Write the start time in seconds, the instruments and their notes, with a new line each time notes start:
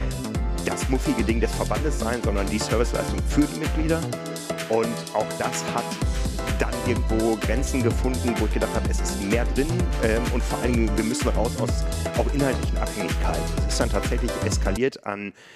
Already playing: ambient pad C4 G4 D5 E5, string machine B4 B5 E6
0.01 analog synth bass C2
0.10 closed hi-hat, open hi-hat
0.24 analog synth bass A2, closed hi-hat
0.35 analog synth bass F2, grand piano F3 C4 G4 A4 F5, string machine F4 G5 A5, ambient pad F4, kick, closed hi-hat
0.49 ambient pad C5
0.58 analog synth bass F2, closed hi-hat, open hi-hat
0.72 grand piano F3 C4 G4 A4 F5, closed hi-hat
0.81 kick, snare, clap, closed hi-hat
0.95 cross-stick, closed hi-hat
1.05 grand piano F3 C4 G4 A4 D5, closed hi-hat, open hi-hat
1.09 ambient pad G5 A5
1.19 analog synth bass C2, snare, closed hi-hat
1.29 kick, closed hi-hat
1.43 grand piano F3 C4 G4 A4 F5
1.53 analog synth bass F1, cross-stick, closed hi-hat, open hi-hat
1.66 snare, closed hi-hat
1.76 analog synth bass A2, grand piano D3 C4 G4 A4 D5, kick, snare, clap, closed hi-hat
2.00 analog synth bass D2, ambient pad D4, string machine D5 C6 F6, snare, closed hi-hat, open hi-hat
2.13 snare, closed hi-hat
2.24 analog synth bass D2, grand piano D3 C4 F4 A4 D5, kick, closed hi-hat
2.30 ambient pad A4
2.36 snare, clap
2.47 analog synth bass D2, open hi-hat
2.61 grand piano D3 C4 F4 A4 D5, closed hi-hat
2.70 kick, snare, clap, closed hi-hat
2.84 ambient pad F5, cross-stick, closed hi-hat
2.94 grand piano D3 C4 F4 A4 C5, closed hi-hat, open hi-hat
3.08 analog synth bass C2, snare, closed hi-hat
3.18 kick, closed hi-hat
3.31 analog synth bass A1, grand piano D3 C4 F4 A4 D5
3.41 cross-stick, closed hi-hat, open hi-hat
3.55 closed hi-hat
3.65 grand piano C4 F4 A4 C5, kick, snare, clap, closed hi-hat
3.79 analog synth bass E2
3.89 ambient pad E4, string machine E5 G#5 B5, closed hi-hat, open hi-hat
4.02 analog synth bass B2, closed hi-hat
4.10 grand piano E3 B3 E4 G#4 E5, ambient pad B5, closed hi-hat
4.26 closed hi-hat
4.36 closed hi-hat, open hi-hat
4.50 grand piano E3 B3 E4 G#4 E5, closed hi-hat
4.59 snare, clap, closed hi-hat
4.73 cross-stick, closed hi-hat
4.83 grand piano E3 B3 E4 G#4 D5, ambient pad E5 G#5, closed hi-hat, open hi-hat
4.97 snare, closed hi-hat
5.07 closed hi-hat
5.20 grand piano E3 B3 E4 G#4 E5, closed hi-hat
5.31 cross-stick, closed hi-hat, open hi-hat
5.43 grand piano E3 B3 E4 G#4 G#5, snare, clap, closed hi-hat
5.54 clap, closed hi-hat
5.68 grand piano E3 B3 E4 G#4 G#5, snare, closed hi-hat
5.77 snare, closed hi-hat, open hi-hat
5.91 snare, closed hi-hat
6.02 analog synth bass C2, grand piano C3 C4 G4 B4 E5, ambient pad C4, string machine C5 B5 E6, kick, closed hi-hat, crash, impact
6.14 snare, clap, closed hi-hat
6.25 analog synth bass C2, kick, open hi-hat
6.39 grand piano C3 C4 G4 B4 E5, closed hi-hat
6.48 kick, snare, clap, closed hi-hat
6.57 ambient pad G4
6.62 cross-stick, closed hi-hat
6.72 grand piano C3 C4 G4 B4 D5, ambient pad D5, closed hi-hat, open hi-hat
6.86 analog synth bass G2, snare, closed hi-hat
6.96 kick, closed hi-hat
7.09 analog synth bass G2, grand piano C3 C4 G4 B4 E5, closed hi-hat
7.19 cross-stick, closed hi-hat, open hi-hat
7.33 closed hi-hat
7.43 grand piano C3 C4 G4 B4 D5, kick, snare, clap, closed hi-hat
7.57 analog synth bass C2, closed hi-hat
7.67 closed hi-hat, open hi-hat
7.80 analog synth bass A2, closed hi-hat
7.90 analog synth bass F2, grand piano F3 C4 G4 A4 F5, string machine F4 G5 A5, ambient pad F4, kick, closed hi-hat
8.04 closed hi-hat
8.08 ambient pad G5
8.14 analog synth bass F2, closed hi-hat, open hi-hat
8.28 grand piano F3 C4 G4 A4 F5, closed hi-hat
8.37 kick, snare, clap, closed hi-hat
8.44 ambient pad C5
8.51 cross-stick, closed hi-hat
8.61 grand piano F3 C4 G4 A4 D5, closed hi-hat, open hi-hat
8.65 ambient pad A5
8.75 analog synth bass C2, snare, closed hi-hat
8.85 analog synth bass C2, kick, closed hi-hat
8.98 grand piano F3 C4 G4 A4 F5, closed hi-hat
9.09 analog synth bass C2, cross-stick, closed hi-hat, open hi-hat
9.22 snare, closed hi-hat
9.32 grand piano D3 C4 G4 A4 D5, kick, snare, clap, closed hi-hat
9.46 closed hi-hat
9.55 analog synth bass D1, ambient pad D4, string machine D5 C6 F6, snare, closed hi-hat, open hi-hat
9.69 analog synth bass B2, snare, closed hi-hat
9.76 analog synth bass D2, grand piano D3 C4 F4 A4 D5, ambient pad A4, kick, closed hi-hat
9.80 closed hi-hat
9.92 snare, clap, closed hi-hat
10.03 analog synth bass D2, kick, open hi-hat
10.16 grand piano D3 C4 F4 A4 D5, closed hi-hat
10.26 kick, snare, clap, closed hi-hat
10.40 ambient pad F5, cross-stick, closed hi-hat
10.50 grand piano D3 C4 F4 A4 C5, closed hi-hat, open hi-hat
10.64 analog synth bass C2, snare, closed hi-hat
10.73 kick, closed hi-hat
10.87 analog synth bass A1, grand piano D3 C4 F4 A4 D5, closed hi-hat
10.98 cross-stick, closed hi-hat, open hi-hat
11.11 closed hi-hat
11.21 grand piano C4 F4 A4 C5, kick, snare, clap, closed hi-hat
11.35 analog synth bass E2, closed hi-hat
11.45 ambient pad E4, string machine E5 G#5 B5, closed hi-hat, open hi-hat
11.58 analog synth bass B2, closed hi-hat
11.62 ambient pad B5
11.68 analog synth bass E2, grand piano E3 B3 E4 G#4 E5, kick, closed hi-hat
11.82 closed hi-hat
11.92 analog synth bass E2, closed hi-hat, open hi-hat
12.05 grand piano E3 B3 E4 G#4 E5, closed hi-hat
12.15 kick, snare, clap, closed hi-hat
12.29 cross-stick, closed hi-hat
12.39 grand piano E3 B3 E4 G#4 D5, ambient pad E5 G#5, closed hi-hat, open hi-hat
12.53 analog synth bass D2, snare, closed hi-hat
12.63 analog synth bass B1, kick, closed hi-hat
12.76 grand piano E3 B3 E4 G#4 E5, closed hi-hat
12.86 cross-stick, closed hi-hat, open hi-hat
13.00 grand piano E3 B3 E4 G#4 G#5, snare, closed hi-hat
13.09 kick, snare, clap, closed hi-hat
13.23 analog synth bass E1, grand piano E3 B3 E4 G#4 G#5, snare, closed hi-hat
13.33 snare, closed hi-hat, open hi-hat
13.46 snare, closed hi-hat
13.57 analog synth bass C2, grand piano C3 C4 G4 B4 E5, ambient pad C4, string machine C5 B5 E6, kick, closed hi-hat, ride
13.70 snare, clap, closed hi-hat
13.81 analog synth bass C2, kick, open hi-hat, ride
13.88 ambient pad D5
13.94 grand piano C3 C4 G4 B4 E5, ambient pad G4, closed hi-hat
14.04 kick, snare, clap, closed hi-hat, ride
14.18 cross-stick, closed hi-hat
14.28 grand piano C3 C4 G4 B4 D5, closed hi-hat, open hi-hat, ride
14.42 analog synth bass G2, snare, closed hi-hat
14.52 kick, closed hi-hat, ride
14.65 analog synth bass G2, grand piano C3 C4 G4 B4 E5, closed hi-hat
14.75 closed hi-hat